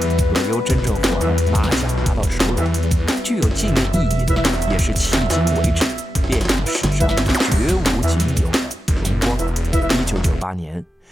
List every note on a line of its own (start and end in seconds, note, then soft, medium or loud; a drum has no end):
0.00 0.34 E2 medium
0.00 7.48 G3 medium
0.00 7.48 B3 medium
0.00 7.48 E4 medium
0.00 2.04 B4 medium
0.00 closed hi-hat medium
0.00 ride medium
0.10 closed hi-hat soft
0.19 kick loud
0.19 closed hi-hat medium
0.19 ride medium
0.19 cabasa medium
0.36 snare loud
0.36 closed hi-hat medium
0.36 ride medium
0.44 closed hi-hat soft
0.44 cabasa soft
0.53 closed hi-hat medium
0.53 ride medium
0.53 cabasa medium
0.70 1.20 F#1 loud
0.70 kick loud
0.70 closed hi-hat medium
0.70 ride medium
0.78 snare soft
0.87 kick medium
0.87 closed hi-hat medium
0.87 ride medium
0.87 cabasa medium
0.95 closed hi-hat soft
1.04 snare loud
1.04 closed hi-hat medium
1.04 ride medium
1.12 snare soft
1.12 ride soft
1.21 1.71 E2 loud
1.21 1.29 E4 medium
1.21 1.29 B4 medium
1.21 1.29 E5 medium
1.21 closed hi-hat medium
1.21 ride medium
1.21 cabasa medium
1.38 closed hi-hat medium
1.38 ride medium
1.47 closed hi-hat soft
1.55 kick loud
1.55 closed hi-hat medium
1.55 ride medium
1.55 cabasa medium
1.64 snare medium
1.64 cabasa soft
1.72 2.05 B1 loud
1.72 snare loud
1.72 closed hi-hat medium
1.72 ride medium
1.81 snare soft
1.81 closed hi-hat soft
1.81 cabasa soft
1.89 closed hi-hat medium
1.89 ride medium
1.89 cabasa medium
1.98 snare medium
2.06 2.56 E1 medium
2.06 7.49 E5 loud
2.06 kick loud
2.06 closed hi-hat medium
2.06 ride medium
2.23 kick medium
2.23 closed hi-hat medium
2.23 ride medium
2.23 cabasa medium
2.32 closed hi-hat soft
2.40 snare loud
2.40 closed hi-hat medium
2.40 ride medium
2.49 snare soft
2.57 3.07 E2 loud
2.57 2.65 E4 medium
2.57 2.65 B4 medium
2.57 2.65 E5 medium
2.57 closed hi-hat medium
2.57 ride medium
2.57 cabasa medium
2.66 ride soft
2.74 closed hi-hat medium
2.74 ride medium
2.83 closed hi-hat soft
2.91 kick loud
2.91 closed hi-hat medium
2.91 ride medium
2.91 cabasa medium
3.08 snare loud
3.08 closed hi-hat medium
3.08 ride medium
3.17 closed hi-hat soft
3.17 cabasa soft
3.25 closed hi-hat medium
3.25 ride medium
3.25 cabasa medium
3.42 3.92 F#1 loud
3.42 kick loud
3.42 closed hi-hat medium
3.42 ride medium
3.51 snare soft
3.59 closed hi-hat medium
3.59 ride medium
3.59 cabasa medium
3.68 closed hi-hat soft
3.77 snare loud
3.77 closed hi-hat loud
3.77 ride medium
3.85 snare soft
3.85 ride soft
3.94 4.43 E1 loud
3.94 4.02 E4 medium
3.94 4.02 B4 medium
3.94 4.02 E5 medium
3.94 closed hi-hat medium
3.94 ride medium
3.94 cabasa medium
4.11 closed hi-hat medium
4.11 ride medium
4.19 closed hi-hat soft
4.28 4.34 E4 loud
4.28 4.34 B4 medium
4.28 4.34 E5 loud
4.28 kick loud
4.28 closed hi-hat medium
4.28 ride medium
4.28 cabasa medium
4.36 4.44 E4 loud
4.36 4.44 B4 medium
4.36 4.44 E5 loud
4.36 snare medium
4.45 4.77 E1 loud
4.45 snare loud
4.45 closed hi-hat medium
4.45 ride medium
4.53 snare soft
4.53 closed hi-hat soft
4.53 cabasa soft
4.62 closed hi-hat medium
4.62 ride medium
4.62 cabasa medium
4.70 snare medium
4.79 5.29 E1 loud
4.79 kick loud
4.79 closed hi-hat loud
4.79 ride medium
4.96 kick medium
4.96 closed hi-hat medium
4.96 ride medium
4.96 cabasa medium
5.04 closed hi-hat soft
5.13 snare loud
5.13 closed hi-hat loud
5.13 ride medium
5.22 snare soft
5.30 5.80 E2 loud
5.30 5.38 E4 medium
5.30 5.38 B4 medium
5.30 5.38 E5 medium
5.30 snare loud
5.30 closed hi-hat medium
5.30 ride medium
5.30 cabasa medium
5.47 closed hi-hat medium
5.47 ride medium
5.56 closed hi-hat soft
5.64 kick loud
5.64 closed hi-hat medium
5.64 ride medium
5.64 cabasa medium
5.81 snare loud
5.81 closed hi-hat medium
5.81 ride medium
5.90 closed hi-hat soft
5.90 cabasa soft
5.98 closed hi-hat medium
5.98 ride medium
5.98 cabasa medium
6.15 6.65 F#1 loud
6.15 kick loud
6.15 closed hi-hat loud
6.15 ride medium
6.24 snare soft
6.32 kick medium
6.32 snare loud
6.32 closed hi-hat medium
6.32 ride medium
6.32 cabasa medium
6.41 snare medium
6.41 closed hi-hat soft
6.41 ride medium
6.45 snare medium
6.45 ride medium
6.49 snare loud
6.49 closed hi-hat loud
6.49 ride medium
6.58 snare soft
6.58 ride soft
6.66 6.74 E4 medium
6.66 6.74 B4 medium
6.66 6.74 E5 medium
6.66 closed hi-hat medium
6.66 ride medium
6.66 cabasa medium
6.75 snare loud
6.75 ride medium
6.83 7.33 G1 loud
6.83 snare loud
6.83 closed hi-hat loud
6.83 ride medium
6.92 closed hi-hat soft
7.00 7.07 E4 loud
7.00 7.07 B4 medium
7.00 7.07 E5 loud
7.00 kick loud
7.00 closed hi-hat medium
7.00 ride medium
7.00 cabasa medium
7.09 7.17 E4 medium
7.09 7.17 B4 medium
7.09 7.17 E5 loud
7.09 snare medium
7.09 cabasa soft
7.17 snare medium
7.17 snare loud
7.17 closed hi-hat loud
7.17 ride medium
7.26 kick medium
7.26 snare soft
7.26 closed hi-hat soft
7.26 cabasa soft
7.29 snare medium
7.35 snare loud
7.35 closed hi-hat medium
7.35 ride medium
7.35 zap medium
7.35 cabasa medium
7.40 snare loud
7.43 snare medium
7.52 8.01 E1 medium
7.52 kick loud
7.52 closed hi-hat loud
7.52 crash loud
7.52 ride medium
7.69 kick medium
7.69 snare soft
7.69 closed hi-hat medium
7.69 ride medium
7.69 cabasa medium
7.86 snare loud
7.86 closed hi-hat loud
7.86 ride medium
8.03 8.53 E2 loud
8.03 8.11 E4 medium
8.03 8.11 B4 medium
8.03 8.11 E5 medium
8.03 closed hi-hat medium
8.03 ride medium
8.03 cabasa medium
8.11 ride soft
8.11 cabasa soft
8.20 snare soft
8.20 closed hi-hat loud
8.20 ride medium
8.28 closed hi-hat soft
8.37 kick loud
8.37 closed hi-hat medium
8.37 ride medium
8.37 cabasa medium
8.45 cabasa soft
8.54 snare loud
8.54 closed hi-hat loud
8.54 ride medium
8.71 closed hi-hat medium
8.71 ride medium
8.71 cabasa medium
8.88 9.38 F#1 loud
8.88 kick loud
8.88 closed hi-hat loud
8.88 ride medium
8.97 snare soft
9.05 snare soft
9.05 closed hi-hat medium
9.05 ride medium
9.05 cabasa medium
9.22 snare loud
9.22 closed hi-hat loud
9.22 ride medium
9.31 ride soft
9.39 9.89 E1 loud
9.39 9.47 E4 medium
9.39 9.47 B4 medium
9.39 9.47 E5 medium
9.39 closed hi-hat medium
9.39 ride medium
9.39 cabasa medium
9.48 cabasa soft
9.56 closed hi-hat loud
9.56 ride medium
9.65 closed hi-hat soft
9.73 9.80 E4 loud
9.73 9.80 B4 medium
9.73 9.80 E5 loud
9.73 kick loud
9.73 closed hi-hat medium
9.73 ride medium
9.73 cabasa medium
9.82 9.90 E4 loud
9.82 9.90 B4 medium
9.82 9.90 E5 loud
9.82 cabasa soft
9.90 10.23 E1 loud
9.90 snare loud
9.90 closed hi-hat medium
9.90 ride medium
9.99 snare soft
10.07 closed hi-hat medium
10.07 ride medium
10.07 cabasa medium
10.16 snare medium
10.24 10.44 E1 loud
10.24 kick loud
10.24 closed hi-hat medium
10.24 ride medium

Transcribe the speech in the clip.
葛优真正火了，拿奖拿到手软，具有纪念意义的，也是迄今为止电影史上绝无仅有的荣光。一九九八年，